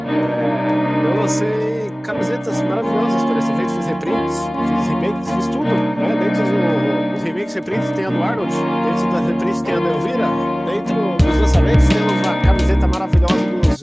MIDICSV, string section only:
0, 0, Header, 1, 2, 480
1, 0, Start_track
1, 0, Key_signature, -3, "minor"
1, 0, Tempo, 697674
1, 23, Time_signature, 4, 2, 24, 8
1, 9472, End_track
2, 0, Start_track
2, 0, Title_t, "String section"
2, 0, Program_c, 0, 48
2, 19, Note_on_c, 0, 48, 89
2, 20, Note_on_c, 0, 55, 80
2, 22, Note_on_c, 0, 58, 90
2, 23, Note_on_c, 0, 62, 86
2, 24, Note_on_c, 0, 63, 107
2, 244, Note_off_c, 0, 48, 0
2, 245, Note_off_c, 0, 55, 0
2, 245, Note_off_c, 0, 58, 0
2, 246, Note_off_c, 0, 62, 0
2, 247, Note_off_c, 0, 63, 0
2, 260, Note_on_c, 0, 48, 98
2, 262, Note_on_c, 0, 55, 102
2, 263, Note_on_c, 0, 58, 88
2, 264, Note_on_c, 0, 62, 89
2, 266, Note_on_c, 0, 63, 117
2, 1377, Note_off_c, 0, 48, 0
2, 1377, Note_off_c, 0, 55, 0
2, 1378, Note_off_c, 0, 58, 0
2, 1379, Note_off_c, 0, 62, 0
2, 1379, Note_off_c, 0, 63, 0
2, 1462, Note_on_c, 0, 48, 71
2, 1463, Note_on_c, 0, 55, 70
2, 1464, Note_on_c, 0, 58, 71
2, 1466, Note_on_c, 0, 62, 64
2, 1467, Note_on_c, 0, 63, 83
2, 1686, Note_off_c, 0, 48, 0
2, 1686, Note_off_c, 0, 55, 0
2, 1687, Note_off_c, 0, 58, 0
2, 1687, Note_off_c, 0, 62, 0
2, 1688, Note_off_c, 0, 63, 0
2, 1702, Note_on_c, 0, 48, 71
2, 1703, Note_on_c, 0, 55, 68
2, 1705, Note_on_c, 0, 58, 70
2, 1706, Note_on_c, 0, 62, 74
2, 1707, Note_on_c, 0, 63, 85
2, 1926, Note_off_c, 0, 48, 0
2, 1926, Note_off_c, 0, 55, 0
2, 1927, Note_off_c, 0, 58, 0
2, 1928, Note_off_c, 0, 62, 0
2, 1928, Note_off_c, 0, 63, 0
2, 1939, Note_on_c, 0, 39, 98
2, 1940, Note_on_c, 0, 54, 82
2, 1941, Note_on_c, 0, 58, 101
2, 1943, Note_on_c, 0, 61, 96
2, 1944, Note_on_c, 0, 65, 101
2, 2720, Note_off_c, 0, 39, 0
2, 2720, Note_off_c, 0, 54, 0
2, 2721, Note_off_c, 0, 58, 0
2, 2722, Note_off_c, 0, 61, 0
2, 2722, Note_off_c, 0, 65, 0
2, 2800, Note_on_c, 0, 39, 86
2, 2801, Note_on_c, 0, 54, 84
2, 2803, Note_on_c, 0, 58, 80
2, 2803, Note_on_c, 0, 61, 78
2, 2805, Note_on_c, 0, 65, 102
2, 3119, Note_off_c, 0, 39, 0
2, 3120, Note_off_c, 0, 54, 0
2, 3121, Note_off_c, 0, 58, 0
2, 3121, Note_off_c, 0, 61, 0
2, 3122, Note_off_c, 0, 65, 0
2, 3142, Note_on_c, 0, 39, 95
2, 3143, Note_on_c, 0, 54, 80
2, 3145, Note_on_c, 0, 58, 92
2, 3146, Note_on_c, 0, 61, 83
2, 3147, Note_on_c, 0, 65, 103
2, 3588, Note_off_c, 0, 39, 0
2, 3589, Note_off_c, 0, 54, 0
2, 3590, Note_off_c, 0, 58, 0
2, 3591, Note_off_c, 0, 61, 0
2, 3591, Note_off_c, 0, 65, 0
2, 3619, Note_on_c, 0, 39, 81
2, 3620, Note_on_c, 0, 54, 69
2, 3621, Note_on_c, 0, 58, 66
2, 3623, Note_on_c, 0, 61, 66
2, 3624, Note_on_c, 0, 65, 85
2, 3844, Note_off_c, 0, 39, 0
2, 3845, Note_off_c, 0, 54, 0
2, 3845, Note_off_c, 0, 58, 0
2, 3846, Note_off_c, 0, 61, 0
2, 3847, Note_off_c, 0, 65, 0
2, 3859, Note_on_c, 0, 48, 92
2, 3860, Note_on_c, 0, 55, 84
2, 3862, Note_on_c, 0, 58, 90
2, 3863, Note_on_c, 0, 62, 85
2, 3864, Note_on_c, 0, 63, 111
2, 4084, Note_off_c, 0, 48, 0
2, 4085, Note_off_c, 0, 55, 0
2, 4085, Note_off_c, 0, 58, 0
2, 4086, Note_off_c, 0, 62, 0
2, 4087, Note_off_c, 0, 63, 0
2, 4101, Note_on_c, 0, 48, 101
2, 4103, Note_on_c, 0, 55, 101
2, 4104, Note_on_c, 0, 58, 92
2, 4105, Note_on_c, 0, 62, 90
2, 4107, Note_on_c, 0, 63, 118
2, 5217, Note_off_c, 0, 48, 0
2, 5218, Note_off_c, 0, 55, 0
2, 5218, Note_off_c, 0, 58, 0
2, 5219, Note_off_c, 0, 62, 0
2, 5220, Note_off_c, 0, 63, 0
2, 5301, Note_on_c, 0, 48, 73
2, 5302, Note_on_c, 0, 55, 76
2, 5304, Note_on_c, 0, 58, 70
2, 5305, Note_on_c, 0, 62, 67
2, 5306, Note_on_c, 0, 63, 81
2, 5525, Note_off_c, 0, 48, 0
2, 5526, Note_off_c, 0, 55, 0
2, 5526, Note_off_c, 0, 58, 0
2, 5527, Note_off_c, 0, 62, 0
2, 5528, Note_off_c, 0, 63, 0
2, 5542, Note_on_c, 0, 48, 73
2, 5543, Note_on_c, 0, 55, 68
2, 5545, Note_on_c, 0, 58, 72
2, 5546, Note_on_c, 0, 62, 72
2, 5547, Note_on_c, 0, 63, 85
2, 5766, Note_off_c, 0, 48, 0
2, 5766, Note_off_c, 0, 55, 0
2, 5767, Note_off_c, 0, 58, 0
2, 5767, Note_off_c, 0, 62, 0
2, 5768, Note_off_c, 0, 63, 0
2, 5777, Note_on_c, 0, 39, 98
2, 5778, Note_on_c, 0, 54, 83
2, 5779, Note_on_c, 0, 58, 103
2, 5781, Note_on_c, 0, 61, 96
2, 5783, Note_on_c, 0, 65, 103
2, 6559, Note_off_c, 0, 39, 0
2, 6560, Note_off_c, 0, 54, 0
2, 6560, Note_off_c, 0, 58, 0
2, 6561, Note_off_c, 0, 61, 0
2, 6562, Note_off_c, 0, 65, 0
2, 6640, Note_on_c, 0, 39, 83
2, 6642, Note_on_c, 0, 54, 84
2, 6643, Note_on_c, 0, 58, 77
2, 6644, Note_on_c, 0, 61, 74
2, 6645, Note_on_c, 0, 65, 99
2, 6959, Note_off_c, 0, 39, 0
2, 6960, Note_off_c, 0, 54, 0
2, 6961, Note_off_c, 0, 58, 0
2, 6961, Note_off_c, 0, 61, 0
2, 6962, Note_off_c, 0, 65, 0
2, 6983, Note_on_c, 0, 39, 97
2, 6984, Note_on_c, 0, 54, 79
2, 6986, Note_on_c, 0, 58, 85
2, 6987, Note_on_c, 0, 61, 85
2, 6988, Note_on_c, 0, 65, 100
2, 7429, Note_off_c, 0, 39, 0
2, 7430, Note_off_c, 0, 54, 0
2, 7430, Note_off_c, 0, 58, 0
2, 7431, Note_off_c, 0, 61, 0
2, 7432, Note_off_c, 0, 65, 0
2, 7460, Note_on_c, 0, 39, 77
2, 7460, Note_on_c, 0, 54, 69
2, 7462, Note_on_c, 0, 58, 67
2, 7463, Note_on_c, 0, 61, 65
2, 7465, Note_on_c, 0, 65, 86
2, 7685, Note_off_c, 0, 39, 0
2, 7685, Note_off_c, 0, 54, 0
2, 7686, Note_off_c, 0, 58, 0
2, 7686, Note_off_c, 0, 61, 0
2, 7687, Note_off_c, 0, 65, 0
2, 7699, Note_on_c, 0, 48, 98
2, 7700, Note_on_c, 0, 55, 86
2, 7702, Note_on_c, 0, 58, 94
2, 7703, Note_on_c, 0, 62, 90
2, 7704, Note_on_c, 0, 63, 112
2, 7924, Note_off_c, 0, 48, 0
2, 7925, Note_off_c, 0, 55, 0
2, 7925, Note_off_c, 0, 58, 0
2, 7926, Note_off_c, 0, 62, 0
2, 7927, Note_off_c, 0, 63, 0
2, 7941, Note_on_c, 0, 48, 105
2, 7942, Note_on_c, 0, 55, 107
2, 7944, Note_on_c, 0, 58, 96
2, 7945, Note_on_c, 0, 62, 95
2, 7947, Note_on_c, 0, 63, 122
2, 9057, Note_off_c, 0, 48, 0
2, 9058, Note_off_c, 0, 55, 0
2, 9058, Note_off_c, 0, 58, 0
2, 9059, Note_off_c, 0, 62, 0
2, 9060, Note_off_c, 0, 63, 0
2, 9141, Note_on_c, 0, 48, 79
2, 9143, Note_on_c, 0, 55, 80
2, 9144, Note_on_c, 0, 58, 73
2, 9146, Note_on_c, 0, 62, 68
2, 9147, Note_on_c, 0, 63, 85
2, 9365, Note_off_c, 0, 48, 0
2, 9366, Note_off_c, 0, 55, 0
2, 9366, Note_off_c, 0, 58, 0
2, 9367, Note_off_c, 0, 62, 0
2, 9368, Note_off_c, 0, 63, 0
2, 9384, Note_on_c, 0, 48, 75
2, 9385, Note_on_c, 0, 55, 72
2, 9386, Note_on_c, 0, 58, 77
2, 9387, Note_on_c, 0, 62, 76
2, 9389, Note_on_c, 0, 63, 94
2, 9472, Note_off_c, 0, 48, 0
2, 9472, Note_off_c, 0, 55, 0
2, 9472, Note_off_c, 0, 58, 0
2, 9472, Note_off_c, 0, 62, 0
2, 9472, Note_off_c, 0, 63, 0
2, 9472, End_track
0, 0, End_of_file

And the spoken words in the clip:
É, eu lancei camisetas maravilhosas para esse evento, fiz reprints, fiz remakes, fiz tudo, né? Dentro dos remakes, reprints tem a do Arnold, dentro das reprints tem a da Elvira, dentro dos lançamentos temos uma camiseta maravilhosa dos